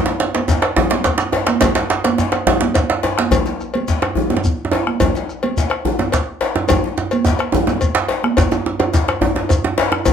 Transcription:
0.06 djembe slap
0.20 bombo rim, djembe slap, high conga
0.35 cowbell, djembe slap, high conga
0.48 bombo low, djembe slap, djembe tone, high conga, shekere
0.62 bombo rim, cowbell, djembe slap
0.76 djembe slap, djembe tone, high conga, djembe bass, low conga
0.90 djembe slap, high conga
1.04 bombo low, cowbell, djembe slap, shekere
1.18 bombo rim, djembe slap, high conga, shekere
1.32 bombo rim, cowbell, djembe slap, djembe tone
1.47 bombo rim, djembe slap, high conga
1.61 bombo rim, bombo low, cowbell, djembe slap, djembe tone, djembe bass, low conga, shekere
1.75 bombo rim, djembe slap, shekere
1.90 bombo rim, djembe slap, shekere
2.04 cowbell, djembe slap, high conga
2.18 djembe slap, djembe tone, shekere
2.32 bombo rim, cowbell, djembe slap
2.47 bombo rim, djembe slap, djembe tone, djembe bass, low conga
2.61 djembe slap, high conga
2.74 bombo rim, bombo low, cowbell, djembe slap, shekere
2.90 djembe slap
3.03 cowbell, djembe slap, djembe tone
3.18 bombo rim, djembe slap, high conga
3.31 bombo rim, bombo low, cowbell, djembe slap, djembe tone, djembe bass, low conga, shekere
3.46 bombo rim, djembe slap, shekere
3.59 bombo rim, djembe slap, shekere
3.74 cowbell, high conga
3.88 bombo low, djembe slap, shekere
4.02 bombo rim, cowbell, djembe tone
4.15 bombo rim, djembe tone, djembe bass, low conga
4.30 djembe slap, djembe tone, high conga
4.37 djembe tone
4.44 bombo rim, bombo low, shekere
4.65 djembe tone
4.71 cowbell, djembe slap, djembe tone
4.87 bombo rim, high conga
5.00 bombo rim, bombo low, cowbell, djembe slap, djembe tone, djembe bass, low conga, shekere
5.15 bombo rim, djembe slap, shekere
5.29 bombo rim, djembe slap, shekere
5.43 cowbell, high conga
5.57 bombo low, djembe slap, shekere
5.70 bombo rim, cowbell
5.85 bombo rim, djembe tone, djembe bass, low conga
5.99 djembe slap, djembe tone, high conga
6.12 bombo rim, bombo low, cowbell, djembe slap, shekere
6.41 cowbell, djembe slap
6.56 djembe tone
6.69 bombo rim, bombo low, cowbell, djembe slap, djembe tone, high conga, djembe bass, low conga, shekere
6.84 djembe slap
6.97 djembe slap, djembe tone, shekere
7.11 bombo rim, cowbell, djembe slap, high conga, shekere
7.25 bombo low, djembe slap, djembe tone, shekere
7.39 bombo rim, cowbell, djembe slap
7.52 bombo rim, djembe tone, djembe bass, low conga, shekere
7.67 djembe slap, djembe tone, high conga, shekere
7.81 bombo low, cowbell, djembe slap, high conga, shekere
7.95 bombo rim, djembe slap, shekere
8.08 cowbell, djembe slap
8.24 bombo rim, high conga
8.37 bombo rim, bombo low, cowbell, djembe slap, djembe tone, djembe bass, shekere
8.52 bombo rim, djembe slap, djembe tone, shekere
8.66 bombo rim, djembe slap, djembe tone
8.80 cowbell, djembe tone
8.94 bombo low, djembe slap, djembe tone, shekere
9.08 bombo rim, cowbell, djembe tone
9.21 bombo rim, djembe tone, djembe bass
9.36 djembe slap, djembe tone
9.49 bombo rim, bombo low, cowbell, djembe tone, shekere
9.64 djembe tone
9.78 cowbell, djembe slap, djembe tone
9.92 bombo rim, djembe tone
10.05 bombo rim, bombo low, cowbell, djembe slap, djembe tone, djembe bass, shekere

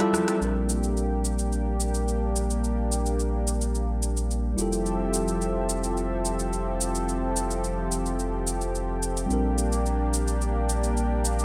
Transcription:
Already playing: F3 G3 C4 G4 A4 E5
0.00 E4 F4 A4, cross-stick, closed hi-hat
0.13 cross-stick, high conga, cabasa
0.28 cross-stick, closed hi-hat, cabasa
0.37 A#1 G3 A#3 C4 D4 G4
0.42 D4 A#4, cabasa
0.69 cabasa
0.83 cabasa
0.97 cabasa
1.25 cabasa
1.39 cabasa
1.52 cabasa
1.80 cabasa
1.94 cabasa
2.08 cabasa
2.36 cabasa
2.50 cabasa
2.64 cabasa
2.92 cabasa
3.06 cabasa
3.20 cabasa
3.47 cabasa
3.61 cabasa
3.75 cabasa
4.03 cabasa
4.17 cabasa
4.31 cabasa
4.54 F1 F3 G3 C4 E4 G4 A4 E5
4.58 F4 A4, cabasa
4.73 cabasa
4.86 cabasa
5.14 cabasa
5.28 cabasa
5.42 cabasa
5.69 cabasa
5.84 cabasa
5.97 cabasa
6.25 cabasa
6.39 cabasa
6.53 cabasa
6.81 cabasa
6.95 cabasa
7.09 cabasa
7.36 cabasa
7.51 cabasa
7.64 cabasa
7.92 cabasa
8.06 cabasa
8.19 cabasa
8.47 cabasa
8.61 cabasa
8.75 cabasa
9.03 cabasa
9.17 cabasa
9.26 A#1 G3 A#3 C4 D4
9.30 D4 A#4, cabasa
9.58 cabasa
9.72 cabasa
9.86 cabasa
10.14 cabasa
10.28 cabasa
10.41 cabasa
10.69 cabasa
10.84 cabasa
10.97 cabasa
11.25 cabasa
11.39 cabasa

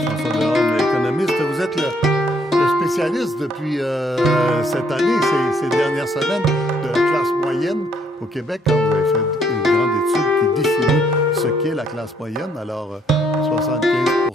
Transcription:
0.03 D#4
0.07 D#4, darbuka tek
0.19 D#4
0.25 D#4
0.31 D#4, darbuka tek
0.41 D#4
0.55 F4
0.79 G4, darbuka tek
1.28 A4, darbuka tek
1.78 A#4
2.03 G4, darbuka dum
2.28 darbuka tek
2.52 F4, darbuka tek
3.02 darbuka tek
3.50 darbuka tek
4.18 F4
4.24 D#4, darbuka dum
4.48 darbuka tek
4.73 darbuka tek
4.99 F4
5.22 G4, darbuka tek
5.71 A4, darbuka tek
6.21 A#4
6.44 G4, darbuka dum
6.69 darbuka tek
6.94 F4, darbuka tek
7.18 darbuka ka
7.43 darbuka tek
7.68 darbuka ka
7.81 darbuka ka
7.93 darbuka tek
8.18 darbuka ka
8.42 darbuka ka
8.66 A4, darbuka dum
8.92 darbuka tek
9.15 darbuka tek
9.41 G4
9.65 F4, darbuka tek
10.14 G4, darbuka tek
10.53 A4
10.61 G4 A4
10.71 F4
10.79 G4 A4
10.88 A#4, darbuka dum
11.13 darbuka tek
11.37 F4, darbuka tek
11.86 darbuka tek
12.36 darbuka tek
13.09 D#4, darbuka dum
13.34 darbuka tek
13.58 darbuka tek
13.82 F4
14.06 G4, darbuka tek
14.14 F4
14.21 G4

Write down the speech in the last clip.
François Delorme, économiste. Vous êtes le, spécialiste depuis euh, cette année, ces, dernières semaines, de la classe moyenne au Québec. Hein. vous avez fait une grande étude qui définit ce qu'est la classe moyenne. Alors, 75%